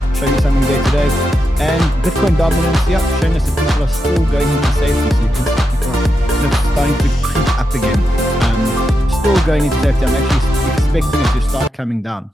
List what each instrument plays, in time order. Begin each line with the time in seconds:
Already playing: analog synth pad G3 C4 F4 A4 C5
0.03 closed hi-hat
0.15 open hi-hat, shaker
0.27 analog synth bass F1, supersaw synth A3 C4 F4 G4 C5, digital synth lead C5, closed hi-hat, shaker
0.38 kick, closed hi-hat, shaker
0.50 closed hi-hat
0.62 analog synth bass F1, supersaw synth A3 C4 F4 G4 C5, digital synth lead C5, open hi-hat, shaker
0.74 closed hi-hat, shaker
0.86 kick, clap, closed hi-hat, shaker
0.97 analog synth bass F2, supersaw synth A3 C4 F4 G4 C5, digital synth lead C5, closed hi-hat
1.09 open hi-hat, shaker
1.21 closed hi-hat, shaker
1.33 supersaw synth C4 E4 G4, analog synth pad E4 E5, digital synth lead G4, kick, closed hi-hat, shaker
1.45 closed hi-hat
1.57 open hi-hat, shaker
1.68 analog synth bass C2, supersaw synth C4 E4 A#4, digital synth lead A#4, cross-stick, closed hi-hat, shaker
1.80 kick, clap, closed hi-hat, shaker
1.92 closed hi-hat
2.04 cross-stick, open hi-hat, shaker
2.15 analog synth bass C2, supersaw synth C4 E4 G4, digital synth lead G4, closed hi-hat, shaker
2.27 kick, closed hi-hat, shaker
2.39 closed hi-hat
2.51 analog synth bass C2, supersaw synth C4 E4 G4, digital synth lead G4, cross-stick, open hi-hat, shaker
2.63 closed hi-hat, shaker
2.75 kick, clap, closed hi-hat, shaker
2.86 analog synth bass C2, supersaw synth C4 E4 G4, digital synth lead G4, closed hi-hat
2.98 open hi-hat, shaker
3.10 closed hi-hat, shaker
3.22 analog synth bass D2, analog synth pad F3 A3 D4 A4 D5, supersaw synth D4 F4 A4, digital synth lead A4, kick, closed hi-hat, shaker
3.34 closed hi-hat
3.46 open hi-hat, shaker
3.57 analog synth bass D2, supersaw synth D4 F4 D5, digital synth lead D5, cross-stick, closed hi-hat, shaker
3.69 kick, clap, closed hi-hat, shaker
3.81 closed hi-hat
3.93 open hi-hat, shaker
4.05 analog synth bass D2, supersaw synth D4 F4 A4, digital synth lead A4, closed hi-hat, shaker
4.16 kick, closed hi-hat, shaker
4.28 closed hi-hat
4.40 analog synth bass D2, supersaw synth D4 F4 A4, digital synth lead A4, open hi-hat, shaker
4.52 closed hi-hat, shaker
4.64 kick, clap, closed hi-hat, shaker
4.75 analog synth bass D2, supersaw synth D4 F4 A4, digital synth lead A4, closed hi-hat
4.87 open hi-hat, shaker
4.99 closed hi-hat, shaker
5.11 analog synth pad A#3 A#4, supersaw synth D4 F4 A#4, digital synth lead A#4, kick, closed hi-hat, shaker
5.23 closed hi-hat
5.34 clap, open hi-hat, shaker
5.46 analog synth bass A#1, supersaw synth D4 F4 D5, digital synth lead D5, cross-stick, closed hi-hat, shaker
5.58 kick, clap, closed hi-hat, shaker
5.70 open hi-hat
5.82 cross-stick, open hi-hat, shaker
5.93 analog synth bass A#1, supersaw synth D4 F4 A#4, digital synth lead A#4, closed hi-hat, shaker
6.05 kick, closed hi-hat, shaker
6.17 closed hi-hat
6.29 analog synth bass A#1, supersaw synth D4 F4 A#4, digital synth lead A#4, cross-stick, open hi-hat, shaker
6.41 closed hi-hat, shaker
6.53 kick, clap, closed hi-hat, shaker
6.64 analog synth bass A#1, supersaw synth D4 F4 A#4, digital synth lead A#4, closed hi-hat
6.76 open hi-hat, shaker
6.88 closed hi-hat, shaker
7.00 analog synth pad G3 C4 F4 A4 C5, supersaw synth A3 C4 F4 G4 C5, digital synth lead C5, kick, closed hi-hat, crash, shaker
7.12 closed hi-hat
7.23 synth bell D6, open hi-hat, shaker
7.35 analog synth bass F1, supersaw synth A3 C4 F4 G4 F5, digital synth lead F5, synth bell D6, cross-stick, closed hi-hat, shaker
7.47 synth bell D6, kick, clap, closed hi-hat, shaker
7.59 closed hi-hat
7.71 open hi-hat, shaker
7.82 analog synth bass F1, supersaw synth A3 C4 F4 G4 C5, digital synth lead C5, closed hi-hat, shaker
7.94 kick, closed hi-hat, shaker
8.06 closed hi-hat
8.18 analog synth bass F1, supersaw synth A3 C4 F4 G4 C5, digital synth lead C5, open hi-hat, shaker
8.30 closed hi-hat, shaker
8.42 kick, clap, closed hi-hat, shaker
8.53 analog synth bass F1, supersaw synth A3 C4 F4 G4 C5, digital synth lead C5, closed hi-hat
8.65 open hi-hat, shaker
8.77 synth bell D6, closed hi-hat, shaker
8.89 analog synth bass C2, analog synth pad G3 E4 E5, supersaw synth C4 E4 G4, digital synth lead G4, kick, closed hi-hat, shaker
9.01 closed hi-hat
9.12 synth bell A5, open hi-hat, shaker
9.24 analog synth bass C2, supersaw synth C4 E4 A#4, digital synth lead A#4, synth bell A5, cross-stick, closed hi-hat, shaker
9.36 kick, clap, closed hi-hat, shaker
9.48 closed hi-hat
9.60 cross-stick, open hi-hat, shaker
9.71 analog synth bass C2, supersaw synth C4 E4 G4, digital synth lead G4, closed hi-hat, shaker
9.83 kick, closed hi-hat, shaker
9.95 closed hi-hat
10.07 analog synth bass C2, supersaw synth C4 E4 G4, digital synth lead G4, cross-stick, open hi-hat, shaker
10.19 closed hi-hat, shaker
10.30 kick, clap, closed hi-hat, shaker
10.42 analog synth bass C2, supersaw synth C4 E4 G4, digital synth lead G4, closed hi-hat
10.54 open hi-hat, shaker
10.66 closed hi-hat, shaker
10.78 analog synth bass D2, analog synth pad F3 A3 D4 A4 D5, supersaw synth D4 F4 A4, digital synth lead A4, kick, closed hi-hat, shaker
10.90 closed hi-hat
11.01 synth bell D6, open hi-hat, shaker
11.13 analog synth bass D2, supersaw synth D4 F4 D5, digital synth lead D5, synth bell D6, cross-stick, closed hi-hat, shaker
11.25 synth bell D6, kick, clap, closed hi-hat, shaker
11.37 closed hi-hat
11.49 open hi-hat, shaker
11.60 analog synth bass D2, supersaw synth D4 F4 A4, digital synth lead A4, closed hi-hat, shaker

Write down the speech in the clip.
Show you something there today. And Bitcoin dominance, yeah, showing us that people are still going into safety. So you can see people are you know, starting to creep up again. Um, still going into safety. I'm actually expecting it to start coming down.